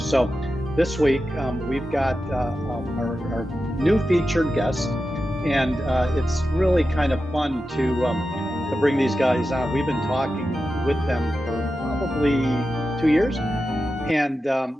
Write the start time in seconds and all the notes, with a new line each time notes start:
0.00 C2 C3 D#4
0.32 F4
0.66 G4
0.82 A#4
0.97 A1 A2 A4
1.30 G4
1.61 F4
1.77 D#4
1.93 F1 F2 D4
2.25 G1 G2
2.57 A1 A2
2.73 C2 C3
2.87 A#1 A#2 A#3
3.20 A1 A2 C4
3.51 G1 G2 A#3
3.66 F1 F2
3.80 G1 G2 G4 D#5
4.12 G#1 G#2 F4
4.44 A#1 A#2 D#4
4.60 C2 C3
4.76 A#1 A#2 D4 D5
5.09 G#1 G#2
5.41 G1 G2
5.57 F1 F2
5.73 D#1 D#2 D#4 D#5
5.89 F4
6.06 G4
6.22 F4
6.39 D#4
6.56 D4
6.72 C4
6.90 A#3
7.04 C4
7.20 D4
7.37 D#4
7.53 F4
7.70 D#2 D#3 G4 A#5
8.01 F2 F3 F4
8.32 G2 G3 D#4
8.50 A#3
8.66 G#2 G#3
8.96 G2 G3
9.28 F2 F3
9.46 C2 C3
9.61 D2 D3 D4
9.91 G#2 G#3 F4
10.23 G2 G3 D4
10.38 F2 F3
10.54 D#2 D#3 D#4 G5
10.70 F4
10.86 G4
11.01 G#4
11.16 A#4
11.33 C5
11.47 D2 D3 A#3 F5
11.79 C2 C3 C4
12.09 A#1 A#2 D4
12.26 F4
12.43 D#4 G5
12.74 D4
13.05 C4
13.21 G3
13.36 A1 A2 A3 F#5
13.68 C2 C3 D#4
13.99 A1 A2 D4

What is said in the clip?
So this week um, we've got uh, um, our, our, new featured guest, and uh, it's really kind of fun to to bring these guys on. We've been talking with them for probably two years, and